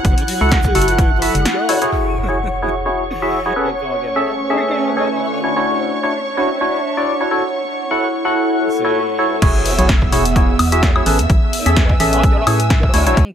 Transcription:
Already playing: E4 C#5 F#5 F#6
0.05 F#1 A4, kick, closed hi-hat
0.18 closed hi-hat
0.28 open hi-hat
0.41 C#2 E4 F#4 A4 F#5
0.52 kick, snare, closed hi-hat
0.64 kick
0.75 F#1 E4 F#4 A4 F#5, open hi-hat
0.82 closed hi-hat
0.88 closed hi-hat
0.98 kick, closed hi-hat
1.22 E4 F#4 A4 E5, open hi-hat
1.35 F#1, closed hi-hat
1.45 snare, closed hi-hat
1.69 E4 F#4 A4 C#5, open hi-hat
1.82 E4 F#4 G#4 C#5, closed hi-hat
1.92 C#5 C#6, impact
2.12 G#4
2.28 E4 F#4 G#4 C#5
2.59 E4 F#4 G#4 C#5
2.86 E4 F#4 G#4 C#5
3.22 E4 F#4 G#4 E5
3.46 E4 F#4 G#4 C#5
3.56 C#4 G#4 A4 B4
3.88 A3
4.07 B4
4.16 C#4 G#4 A4 E5
4.42 G#5
4.50 C#4 G#4 A4 E5
4.97 C#4 G#4 A4 C#5
5.44 D4 E4 F#4 C#5
5.56 D4 E4 F#4 C#5
5.62 F#5
5.84 E5
6.03 D4 E4 F#4 C#5
6.37 D4 E4 F#4 C#5
6.61 D4 E4 F#4 C#5
6.97 D4 E4 F#4 D5
7.21 D4 E4 F#4 C#5
7.31 E4 F#4 A4 C#5
7.71 A4
7.91 E4 F#4 A4 F#5
8.25 E4 F#4 A4 F#5
8.85 E4 F#4 A4 C#5
9.19 E4 F#4 A4 C#5
9.42 E1 B3 E4 F#4 G#4 C#5 E5 E6, kick, closed hi-hat, crash, impact
9.49 G#4
9.66 open hi-hat
9.78 B1 E4 F#4 G#4 C#5, closed hi-hat
9.89 kick, snare, closed hi-hat
10.02 kick
10.12 E1 E4 F#4 G#4 C#5, open hi-hat
10.25 closed hi-hat
10.36 E4 F#4 G#4 C#5, kick, closed hi-hat
10.59 E2, open hi-hat, high woodblock
10.72 E4 F#4 G#4 E5, closed hi-hat
10.83 kick, snare, closed hi-hat
10.96 E4 F#4 G#4 C#5, high woodblock
11.06 A1 C#4 G#4 A4 B4, open hi-hat
11.19 E2, closed hi-hat
11.23 B4
11.30 A1, kick, closed hi-hat
11.39 G#5
11.53 open hi-hat
11.66 E2 C#4 G#4 A4 E5, closed hi-hat
11.76 kick, snare, closed hi-hat
11.89 kick
12.00 A1 C#4 G#4 A4 E5, open hi-hat
12.13 closed hi-hat
12.23 kick, closed hi-hat
12.47 A2 C#4 G#4 A4 C#5, open hi-hat, high woodblock
12.60 closed hi-hat
12.70 kick, snare, closed hi-hat
12.83 kick
12.94 D2 D4 E4 F#4 C#5, open hi-hat
13.07 A1 D4 E4 F#4 C#5, closed hi-hat
13.17 D2, kick, closed hi-hat

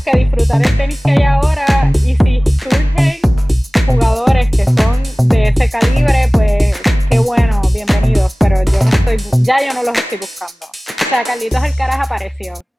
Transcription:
0.13 G#2, kick
0.39 C#2, open hi-hat
0.53 C#3
0.65 G#2, kick, clap
0.91 open hi-hat
1.05 C#3
1.17 kick
1.43 C#2, open hi-hat
1.68 kick, clap
1.82 C#3
1.94 C#2, open hi-hat
2.20 F#2, kick
2.46 C#2, open hi-hat
2.60 clap
2.72 kick, clap
2.98 C#3, open hi-hat
3.24 B1, kick, tambourine, shaker
3.38 snare, shaker
3.49 B1, open hi-hat, tambourine
3.64 shaker
3.75 kick, snare, clap, tambourine, shaker
3.89 B2, shaker
4.01 B1, snare, open hi-hat, tambourine
4.16 shaker
4.27 F#2, kick, tambourine, shaker
4.42 shaker
4.53 B1, open hi-hat, tambourine
4.67 B2, snare, shaker
4.79 F#2, kick, snare, clap, tambourine, shaker
4.93 snare, shaker
5.05 open hi-hat, tambourine
5.19 B2, shaker
5.30 kick, tambourine, shaker
5.45 shaker
5.56 B1, open hi-hat, tambourine
5.71 shaker
5.82 kick, snare, clap, open hi-hat, shaker
5.96 B2, closed hi-hat, shaker
6.08 B1, open hi-hat, tambourine
6.23 shaker
6.34 D#2, kick, tambourine, shaker
6.48 closed hi-hat, shaker
6.60 B1, open hi-hat, tambourine
6.74 snare, clap, shaker
6.86 kick, snare, clap, tambourine, shaker
7.00 shaker
7.12 B2, open hi-hat, tambourine
7.26 shaker
7.37 B1, kick, tambourine, shaker
7.51 snare, shaker
7.63 B1, open hi-hat, tambourine
7.78 shaker
7.89 kick, snare, clap, tambourine, shaker
8.03 B2, shaker
8.15 B1, snare, open hi-hat, tambourine
8.29 shaker
8.41 F#2, kick, tambourine, shaker
8.55 shaker
8.67 B1, snare, open hi-hat, tambourine
8.74 snare, tambourine
8.81 B2, snare, tambourine, shaker
8.87 snare, tambourine
8.93 F#2, kick, snare, clap, tambourine, shaker
9.07 snare, shaker
9.18 open hi-hat, tambourine
9.32 B2, shaker
9.44 tambourine, shaker
9.58 snare, open hi-hat, shaker
9.70 snare, open hi-hat, tambourine
9.85 shaker
9.96 snare, clap, tambourine, shaker
10.10 closed hi-hat, shaker
10.22 open hi-hat, tambourine
10.36 shaker
10.48 tambourine, shaker
10.62 closed hi-hat, shaker
10.74 open hi-hat, tambourine
10.88 snare, clap, shaker
11.00 clap, tambourine, shaker
11.14 shaker
11.25 snare, open hi-hat, tambourine
11.40 shaker
11.51 C#2, crash, shaker
11.66 shaker
11.91 shaker
12.03 shaker
12.17 shaker
12.43 shaker
12.55 shaker

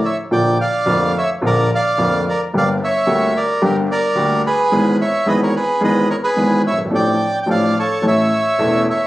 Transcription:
0.05 C#5 E5
0.31 A#1 A#2 D3 F3 A#3 F4 D5 G5
0.61 D5 F5
0.85 F1 F2 D3 F3 A#3 F4
1.18 C#5 E5
1.41 A#1 A#2 D3 F3 A#3 F4
1.46 A#4 D5
1.75 D5 F5
1.97 F1 F2 D3 F3 A#3 F4
2.29 A#4 D5
2.54 G1 G2 D3 G3 A#3 G4
2.58 D5 F5
2.84 C#5 E5
3.07 D2 D3 G3 A#3 G4
3.37 A#4 D5
3.62 G1 G2 D3 G3 A#3 G4 A#4
3.91 A#4 D5
4.15 D2 D3 G3 A#3 G4
4.46 G#4 B4
4.72 G#1 G#2 E3 G#3 B3 G#4
5.01 C#5 E5
5.26 G#1 G#2 E3 G#3 B3 G#4 B4 D#5
5.43 A#4 C#5
5.56 G#4 B4
5.81 G#1 G#2 E3 G#3 B3 G#4 B4 D#5
6.10 A#4 C#5
6.24 G#4 B4
6.36 G#1 G#2 E3 G#3 B3 G#4
6.67 C#5 E5
6.72 F#1
6.78 G1
6.85 G#1
6.90 A1 A2 F3 A3 D4 A4
6.95 D5 G5
7.43 A1 A2 F3 A3 D4 G5
7.47 A4 D5 F5
7.79 A4 C#5
8.02 A1 A2 E3 A3 C#4 A4
8.07 C#5 E5
8.59 E1 E2 E3 A3 C#4 A4
8.90 C#5 E5

